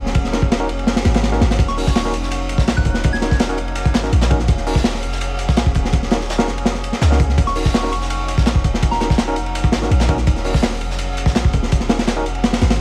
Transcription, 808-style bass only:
0.00 0.70 D#1 medium
0.69 1.05 F1 loud
1.05 1.40 G#1 medium
1.41 1.58 G#1 loud
1.59 2.15 D#1 loud
2.14 2.60 F1 loud
2.58 2.75 A#1 medium
2.77 3.60 D#1 loud
3.58 3.96 F1 loud
3.94 4.11 G#1 loud
4.12 4.47 A#1 loud
4.48 5.04 D#1 loud
5.03 5.50 F1 loud
5.49 5.65 A#1 medium
5.66 6.49 D#1 loud
6.47 6.91 F1 loud
7.02 7.36 C#2 medium
7.38 7.94 D#1 loud
7.92 8.39 F1 loud
8.38 8.54 A#1 medium
8.55 9.38 D#1 medium
9.37 9.74 F1 loud
9.73 9.89 G#1 loud
9.91 10.26 A#1 loud
10.27 10.83 D#1 loud
10.81 11.27 F1 loud
11.26 11.42 A#1 medium
11.45 12.27 D#1 loud
12.26 12.61 F1 loud
12.62 12.81 G#1 medium

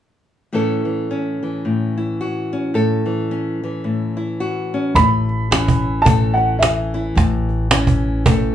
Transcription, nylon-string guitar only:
0.53 1.65 A2 medium
0.53 0.85 E3 soft
0.53 1.10 C#4 soft
0.53 1.97 E4 soft
0.53 2.20 A4 medium
0.85 1.42 E3 soft
1.11 2.52 C#4 soft
1.43 3.04 E3 soft
1.65 2.74 A2 soft
1.98 4.16 E4 soft
2.21 2.75 F#4 soft
2.53 3.31 C#4 soft
2.74 3.83 A2 medium
2.74 4.40 A4 medium
3.06 3.62 E3 soft
3.31 4.73 C#4 soft
3.64 5.50 E3 medium
3.84 4.93 A2 soft
4.17 4.93 E4 soft
4.40 4.96 F#4 soft
4.74 4.94 C#4 soft
4.96 6.04 A2 medium
5.51 6.59 E3 medium
5.51 6.36 C#4 soft
6.04 7.13 A2 soft
6.04 8.27 A4 medium
6.37 7.13 C#4 soft
6.60 7.70 E3 medium
6.94 7.14 E4 medium
7.15 8.25 A2 medium
7.71 8.54 E3 medium
7.71 8.54 C#4 soft
8.26 8.54 A2 medium
8.26 8.54 A4 medium

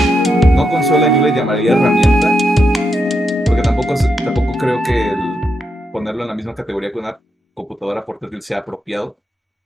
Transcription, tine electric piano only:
0.00 0.12 F#3 medium
0.00 0.13 A#3 medium
0.00 0.13 C#4 medium
0.00 0.13 F4 medium
0.00 0.14 G#4 medium
0.25 0.61 F3 medium
0.25 0.60 F#3 medium
0.25 0.61 A#3 medium
0.25 0.61 C#4 medium
0.25 0.62 A#4 medium
1.67 1.95 F#3 medium
1.67 1.95 A#3 medium
1.67 1.96 C#4 medium
1.67 1.96 F4 medium
1.67 1.97 G#4 medium
2.03 2.45 F#3 medium
2.03 2.45 A#3 medium
2.03 2.45 C#4 medium
2.03 2.46 D#4 medium
2.03 2.46 G#4 medium
2.57 3.67 F#3 medium
2.57 3.68 A#3 medium
2.57 2.64 C4 medium
2.57 3.68 D#4 medium
2.57 3.69 G#4 medium
2.64 3.71 C#4 medium
4.17 4.75 E3 medium
4.17 4.75 A#3 medium
4.17 4.75 C4 medium
4.17 4.76 C#4 medium
4.17 4.76 G4 medium
4.88 5.72 F3 medium
4.88 5.72 A3 medium
4.88 5.72 C4 medium
4.88 5.73 D#4 medium
4.88 5.73 F#4 medium
5.96 6.51 F3 medium
5.96 6.52 A3 medium
5.96 6.52 C4 medium
5.96 6.52 D#4 medium
5.96 6.53 A4 medium
6.68 7.51 F3 medium
6.68 7.51 A3 medium
6.68 7.51 C4 medium
6.68 7.52 D#4 medium
6.68 7.52 F#4 medium

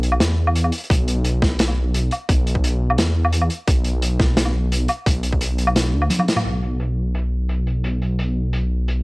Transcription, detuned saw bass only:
0.00 0.20 B1 loud
0.21 0.72 E2 medium
0.90 1.76 B1 loud
1.77 2.10 B1 medium
2.29 2.97 B1 loud
2.98 3.49 E2 medium
3.68 4.53 B1 loud
4.54 4.88 B1 medium
5.06 5.95 B1 loud
5.93 6.09 D2 loud
6.45 9.03 B1 medium

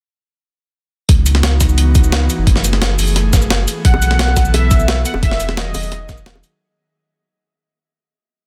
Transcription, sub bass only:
1.09 2.28 C#2 loud
2.38 2.46 F#1 medium
2.47 2.97 F#1 loud
2.99 3.66 F#1 loud
3.85 5.04 B1 loud
5.14 5.22 E1 medium
5.23 5.73 E1 loud
5.75 6.42 E1 loud

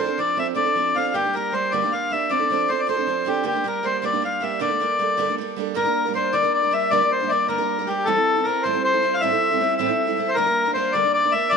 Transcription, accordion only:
0.00 0.19 C5 medium
0.19 0.38 D5 medium
0.39 0.47 E5 medium
0.56 0.96 D5 medium
0.96 1.15 F5 medium
1.14 1.35 G4 medium
1.34 1.54 A#4 medium
1.53 1.73 C5 medium
1.71 1.93 D5 medium
1.92 2.12 F5 medium
2.12 2.31 E5 medium
2.30 2.70 D5 medium
2.69 2.81 C5 medium
2.80 2.87 D5 medium
2.89 3.28 C5 medium
3.27 3.45 G4 medium
3.46 3.67 G4 medium
3.67 3.86 A#4 medium
3.85 4.04 C5 medium
4.05 4.23 D5 medium
4.25 4.43 F5 medium
4.43 4.60 E5 medium
4.61 5.35 D5 medium
5.76 6.12 A#4 medium
6.15 6.34 C5 medium
6.33 6.52 D5 medium
6.54 6.73 D5 medium
6.73 6.91 E5 medium
6.91 7.12 D5 loud
7.12 7.31 C5 medium
7.29 7.47 D5 medium
7.48 7.89 A#4 medium
7.87 8.07 G4 medium
8.05 8.46 A4 loud
8.44 8.64 A#4 medium
8.63 8.82 C5 medium
8.84 9.15 C5 loud
9.14 9.21 F5 medium
9.20 9.74 E5 loud
9.77 10.30 E5 medium
10.28 10.36 C5 medium
10.34 10.71 A#4 loud
10.74 10.94 C5 medium
10.92 11.12 D5 medium
11.13 11.33 D5 loud
11.32 11.51 E5 medium
11.49 11.56 D5 loud

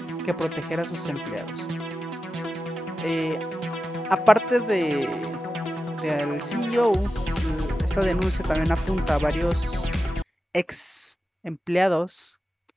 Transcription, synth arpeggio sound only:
0.09 0.12 E3 medium
0.19 0.26 B3 medium
0.30 0.36 F#3 medium
0.41 0.47 E3 loud
0.51 0.58 E4 loud
0.62 0.68 E3 medium
0.73 0.77 E3 medium
0.84 0.90 B3 medium
0.94 1.01 F#3 medium
1.05 1.11 E3 loud
1.16 1.22 E4 loud
1.26 1.33 E3 medium
1.37 1.41 E3 medium
1.48 1.54 B3 medium
1.59 1.65 F#3 medium
1.69 1.76 E3 loud
1.80 1.86 E4 loud
1.91 1.97 E3 medium
2.01 2.05 E3 medium
2.12 2.18 B3 medium
2.23 2.29 F#3 medium
2.34 2.40 E3 loud
2.44 2.51 E4 loud
2.55 2.61 E3 medium
2.66 2.69 E3 medium
2.76 2.83 B3 medium
2.87 2.93 F#3 medium
2.98 3.04 E3 loud
3.09 3.15 E4 loud
3.19 3.26 E3 medium
3.30 3.34 E3 medium
3.41 3.47 B3 medium
3.51 3.58 F#3 medium
3.62 3.68 E3 loud
3.73 3.79 E4 loud
3.84 3.90 E3 medium
3.94 3.98 E3 medium
4.05 4.11 B3 medium
4.16 4.22 F#3 medium
4.26 4.33 E3 loud
4.37 4.43 E4 loud
4.48 4.54 E3 medium
4.59 4.62 E3 medium
4.69 4.76 B3 medium
4.80 4.86 F#3 medium
4.91 4.97 E3 loud
5.01 5.08 E4 loud
5.12 5.18 E3 medium
5.23 5.27 E3 medium
5.33 5.40 B3 medium
5.44 5.51 F#3 medium
5.55 5.61 E3 loud
5.66 5.72 E4 loud
5.76 5.83 E3 medium
5.87 5.91 E3 medium
5.98 6.04 B3 medium
6.08 6.15 F#3 medium
6.19 6.26 E3 loud
6.30 6.36 E3 medium
6.41 6.47 D3 medium
6.51 6.58 G3 loud
6.62 6.68 F#4 loud
6.73 6.79 E3 loud
6.84 6.93 E3 medium
6.94 6.98 E3 medium
7.05 7.11 B3 medium
7.16 7.22 F#3 medium
7.26 7.33 E3 loud
7.37 7.43 E4 loud
7.48 7.54 E3 medium
7.59 7.62 E3 medium
7.69 7.76 B3 medium
7.80 7.86 F#3 medium
7.91 7.97 E3 loud
8.01 8.08 E4 loud
8.12 8.18 E3 medium
8.23 8.27 E3 medium
8.34 8.40 B3 medium
8.44 8.51 F#3 medium
8.55 8.61 E3 loud
8.66 8.72 E4 loud
8.76 8.83 E3 medium
8.87 8.91 E3 medium
8.98 9.04 B3 medium
9.09 9.15 F#3 medium
9.19 9.26 E3 loud
9.30 9.36 E4 loud
9.41 9.47 E3 medium
9.51 9.55 E3 medium
9.62 9.68 B3 medium
9.73 9.79 F#3 medium
9.84 9.90 E3 loud
9.94 10.01 E4 loud
10.05 10.11 E3 medium
10.16 10.19 E3 medium

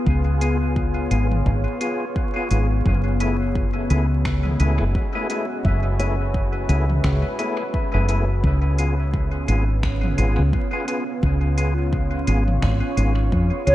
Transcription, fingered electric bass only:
0.07 1.08 C#2 medium
1.11 1.43 G#1 medium
1.46 1.64 G#1 medium
2.51 2.82 G#1 medium
2.86 3.87 F#1 medium
3.90 4.57 C#2 medium
4.60 4.78 C#2 medium
4.80 4.93 F#1 medium
5.65 6.67 F#1 medium
6.69 7.01 C#2 medium
7.04 7.22 C#2 medium
7.94 8.41 F#1 medium
8.44 9.46 C#2 loud
9.48 10.15 G#1 medium
10.18 10.36 G#1 medium
10.38 10.51 C#2 medium
11.23 12.25 C#2 medium
12.27 12.59 G#1 medium
12.63 12.80 G#1 loud
12.97 13.29 G#1 loud
13.32 13.50 F2 medium
13.67 13.75 C#2 medium

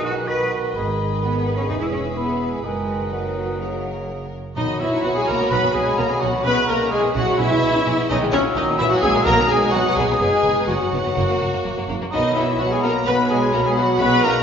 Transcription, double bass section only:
0.00 0.73 B1 medium
0.75 1.69 G#1 medium
1.68 2.64 E1 medium
2.65 4.33 F#1 medium
4.56 4.61 B1 medium
4.81 4.86 B1 medium
5.04 5.09 B1 soft
5.28 5.33 B1 medium
5.51 5.56 B1 medium
5.75 5.80 B1 medium
5.99 6.04 B1 medium
6.23 6.27 B1 medium
6.46 6.50 B1 medium
6.69 6.74 B1 medium
6.93 6.97 B1 medium
7.16 7.21 B1 medium
7.39 7.44 B1 medium
7.63 7.67 B1 medium
7.86 7.91 B1 medium
8.09 8.14 B1 medium
8.33 8.37 A#1 medium
8.56 8.60 A#1 medium
8.80 8.84 A#1 medium
9.03 9.08 A#1 medium
9.26 9.31 B1 loud
9.49 9.54 B1 medium
9.73 9.77 B1 medium
9.97 10.01 B1 medium
10.20 10.25 F#1 medium
10.44 10.49 F#1 medium
10.68 10.73 F#1 medium
10.92 10.97 F#1 medium
11.17 11.22 F#1 medium
11.42 11.46 F#1 medium
11.65 11.70 F#1 medium
11.89 11.94 F#1 medium
12.12 12.54 B1 medium
12.60 13.02 B1 medium
13.07 13.49 B1 medium
13.54 13.95 B1 medium
14.01 14.42 B1 medium

